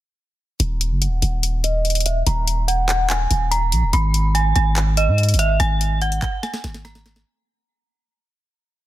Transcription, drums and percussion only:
0.60 closed hi-hat
0.81 closed hi-hat
1.02 closed hi-hat
1.22 closed hi-hat
1.43 closed hi-hat
1.64 closed hi-hat
1.85 closed hi-hat
1.90 closed hi-hat
1.95 closed hi-hat
2.00 closed hi-hat
2.06 closed hi-hat
2.27 closed hi-hat
2.48 closed hi-hat
2.68 closed hi-hat
2.89 clap, closed hi-hat
3.10 clap, closed hi-hat
3.31 closed hi-hat
3.52 closed hi-hat
3.72 closed hi-hat
3.93 closed hi-hat
4.14 closed hi-hat
4.35 closed hi-hat
4.56 closed hi-hat
4.76 clap, closed hi-hat
4.97 closed hi-hat
5.18 closed hi-hat
5.23 closed hi-hat
5.29 closed hi-hat
5.34 closed hi-hat
5.39 closed hi-hat
5.60 closed hi-hat
5.81 closed hi-hat
6.02 closed hi-hat
6.12 closed hi-hat
6.22 kick, clap, closed hi-hat
6.43 snare, closed hi-hat
6.54 snare
6.64 snare, closed hi-hat
6.74 snare, closed hi-hat
6.85 snare, closed hi-hat
6.95 snare
7.06 snare, closed hi-hat
7.16 snare

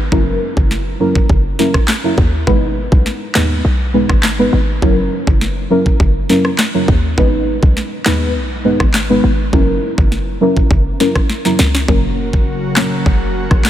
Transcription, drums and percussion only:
0.12 kick
0.57 kick
0.71 snare
1.15 kick
1.30 kick
1.59 snare
1.74 kick, cross-stick
1.88 snare, clap
2.18 kick
2.47 kick
2.92 kick
3.06 snare
3.35 snare, clap
4.09 kick, cross-stick
4.23 snare, clap
4.82 kick
5.27 kick
5.41 snare
5.86 kick
6.00 kick
6.29 snare
6.45 cross-stick
6.59 snare, clap
6.88 kick
7.18 kick
7.63 kick
7.77 snare
8.06 snare, clap
8.80 kick, cross-stick
8.94 snare, clap
9.53 kick
9.98 kick
10.12 snare
10.57 kick
10.71 kick
11.00 snare
11.15 kick, cross-stick
11.30 snare
11.45 snare
11.59 snare
11.75 snare
11.88 kick
12.33 kick
12.76 snare, clap
13.06 kick
13.51 kick, cross-stick
13.65 snare, clap

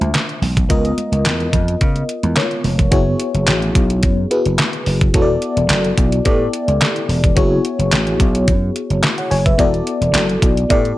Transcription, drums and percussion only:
0.01 closed hi-hat, high conga
0.14 snare, clap, closed hi-hat, muted conga
0.29 closed hi-hat
0.42 open hi-hat, high conga, low conga
0.57 kick, closed hi-hat, low conga
0.70 kick, closed hi-hat
0.85 closed hi-hat, muted conga
0.98 closed hi-hat, high conga
1.12 closed hi-hat, high conga
1.25 snare, clap, closed hi-hat, muted conga
1.40 closed hi-hat, high conga
1.53 kick, closed hi-hat, low conga
1.68 closed hi-hat
1.81 kick, closed hi-hat
1.96 closed hi-hat, muted conga
2.09 closed hi-hat
2.23 closed hi-hat, high conga
2.36 snare, clap, closed hi-hat
2.51 closed hi-hat
2.64 open hi-hat, high conga, low conga
2.79 kick, closed hi-hat, low conga
2.92 kick, closed hi-hat
3.20 closed hi-hat
3.35 closed hi-hat
3.47 snare, clap, closed hi-hat
3.62 closed hi-hat
3.75 kick, closed hi-hat
3.90 closed hi-hat
4.03 kick, closed hi-hat
4.31 closed hi-hat
4.46 closed hi-hat
4.58 snare, clap, closed hi-hat
4.73 closed hi-hat
4.86 open hi-hat
5.01 kick, closed hi-hat
5.14 kick, closed hi-hat
5.42 closed hi-hat
5.57 closed hi-hat
5.70 snare, clap, closed hi-hat
5.85 closed hi-hat
5.98 kick, closed hi-hat
6.12 closed hi-hat
6.25 kick, closed hi-hat
6.53 closed hi-hat
6.68 closed hi-hat
6.81 snare, clap, closed hi-hat
6.96 closed hi-hat
7.09 open hi-hat
7.24 kick, closed hi-hat
7.37 kick, closed hi-hat
7.65 closed hi-hat
7.80 closed hi-hat
7.92 snare, clap, closed hi-hat
8.07 closed hi-hat
8.20 kick, closed hi-hat
8.35 closed hi-hat
8.48 kick, closed hi-hat
8.76 closed hi-hat
8.90 closed hi-hat
9.03 snare, clap, closed hi-hat
9.18 closed hi-hat
9.31 open hi-hat
9.46 kick, closed hi-hat
9.59 kick, closed hi-hat
9.74 closed hi-hat
9.87 closed hi-hat
10.02 closed hi-hat
10.14 snare, clap, closed hi-hat
10.29 closed hi-hat
10.42 kick, closed hi-hat
10.57 closed hi-hat
10.70 kick, closed hi-hat
10.85 closed hi-hat

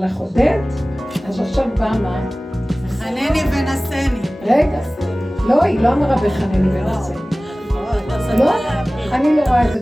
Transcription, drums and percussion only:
0.38 kick, closed hi-hat
0.77 closed hi-hat
0.98 closed hi-hat
1.16 snare, closed hi-hat
1.54 kick, closed hi-hat
1.76 kick, closed hi-hat
1.93 closed hi-hat
2.31 closed hi-hat
2.54 closed hi-hat
2.69 snare, closed hi-hat
3.07 open hi-hat
3.30 kick, closed hi-hat
3.46 kick, closed hi-hat
3.69 closed hi-hat
3.85 closed hi-hat
4.06 kick, closed hi-hat
4.24 snare, closed hi-hat
4.46 closed hi-hat
4.62 kick, closed hi-hat
4.84 closed hi-hat
5.01 closed hi-hat
5.39 kick, closed hi-hat
5.61 closed hi-hat
6.16 snare
6.39 snare
6.54 kick, closed hi-hat
6.93 closed hi-hat
7.14 snare, closed hi-hat
7.32 snare, closed hi-hat
7.54 closed hi-hat
7.70 kick, closed hi-hat
7.93 kick, closed hi-hat
8.10 closed hi-hat
8.47 closed hi-hat
8.69 closed hi-hat
8.86 snare, closed hi-hat
9.24 closed hi-hat
9.46 kick, closed hi-hat
9.63 kick, closed hi-hat

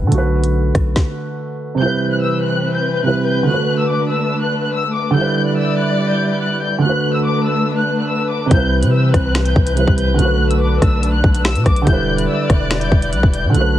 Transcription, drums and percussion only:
0.12 closed hi-hat
0.44 closed hi-hat
0.75 kick, cross-stick, closed hi-hat
0.96 kick, snare
8.51 kick, closed hi-hat
8.83 closed hi-hat
9.14 kick, cross-stick, closed hi-hat
9.35 finger snap, snare, closed hi-hat
9.46 closed hi-hat
9.56 kick
9.67 closed hi-hat
9.77 closed hi-hat
9.88 kick
9.98 closed hi-hat
10.19 closed hi-hat
10.51 closed hi-hat
10.82 kick, cross-stick, closed hi-hat
11.03 closed hi-hat
11.24 kick
11.35 closed hi-hat
11.45 finger snap, snare
11.55 closed hi-hat
11.66 kick, cross-stick, closed hi-hat
11.76 closed hi-hat
11.87 kick, closed hi-hat
12.18 closed hi-hat
12.50 kick, cross-stick, closed hi-hat
12.71 finger snap, snare, closed hi-hat
12.81 closed hi-hat
12.92 kick
13.02 closed hi-hat
13.13 closed hi-hat
13.23 kick
13.34 closed hi-hat
13.55 closed hi-hat

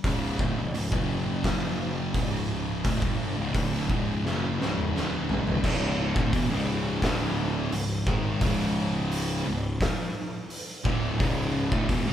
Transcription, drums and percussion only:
0.04 kick, open hi-hat
0.39 kick
0.75 open hi-hat
0.92 kick
1.44 kick, snare, open hi-hat
2.14 kick, open hi-hat
2.84 kick, open hi-hat
3.02 kick
3.54 kick, open hi-hat
3.73 snare
3.90 kick
4.26 snare
4.62 snare
4.77 mid tom
4.96 snare
5.29 floor tom
5.47 floor tom
5.64 kick, crash
6.16 kick
6.33 kick, open hi-hat
7.02 kick, snare, open hi-hat
7.72 open hi-hat
8.07 kick
8.41 kick, open hi-hat
9.12 open hi-hat
9.81 kick, snare, open hi-hat
10.50 open hi-hat
10.85 kick
11.20 kick, open hi-hat
11.72 kick
11.89 kick, open hi-hat

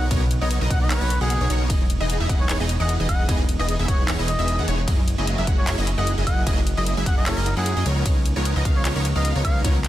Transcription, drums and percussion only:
0.11 kick, closed hi-hat, ride
0.31 closed hi-hat
0.51 closed hi-hat
0.70 kick, closed hi-hat
0.90 clap, closed hi-hat, ride, high woodblock
1.10 closed hi-hat
1.30 closed hi-hat
1.50 closed hi-hat
1.70 kick, closed hi-hat, ride
1.90 closed hi-hat
2.10 closed hi-hat
2.29 kick, closed hi-hat
2.49 clap, closed hi-hat, ride
2.69 closed hi-hat
2.89 closed hi-hat
3.09 kick, closed hi-hat, high woodblock
3.29 kick, closed hi-hat, ride
3.49 closed hi-hat
3.69 closed hi-hat
3.88 kick, closed hi-hat
4.08 clap, closed hi-hat, ride, high woodblock
4.28 closed hi-hat
4.48 closed hi-hat
4.68 closed hi-hat
4.88 kick, closed hi-hat, ride
5.08 closed hi-hat
5.27 closed hi-hat
5.47 kick, closed hi-hat
5.67 clap, closed hi-hat, ride
5.87 closed hi-hat
6.07 closed hi-hat
6.27 kick, closed hi-hat, high woodblock
6.47 kick, closed hi-hat, ride
6.67 closed hi-hat
6.87 closed hi-hat
7.06 kick, closed hi-hat
7.26 clap, closed hi-hat, ride, high woodblock
7.46 closed hi-hat
7.66 closed hi-hat
7.86 closed hi-hat
8.06 kick, closed hi-hat, ride
8.26 closed hi-hat
8.45 closed hi-hat
8.65 kick, closed hi-hat
8.85 clap, closed hi-hat, ride
9.05 closed hi-hat
9.25 closed hi-hat
9.45 kick, closed hi-hat, high woodblock
9.64 kick, closed hi-hat, ride
9.84 clap, closed hi-hat

